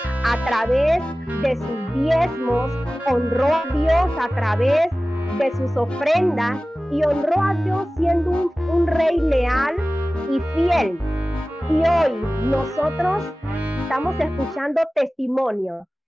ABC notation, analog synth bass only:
X:1
M:2/4
L:1/8
Q:"Swing" 1/4=99
K:Fm
V:1 name="Analog synth bass" clef=bass
C,,2 C,, =E,, | E,,2 =B,,,2 | B,,,2 F,,2 | C,,2 G,,2 |
F,,2 G,,2 | [K:Ab] A,,2 E,,2 | A,,2 E,,2 | E,,2 B,,,2 |
E,,2 E,,2 | A,,,2 E,,2 | A,,,2 E,,2 | A,,,2 E,,2 |]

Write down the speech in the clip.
a través de sus diezmos, honró a Dios a través de sus ofrendas y honró a Dios siendo un, un rey leal y fiel. Y hoy nosotros estamos escuchando testimonios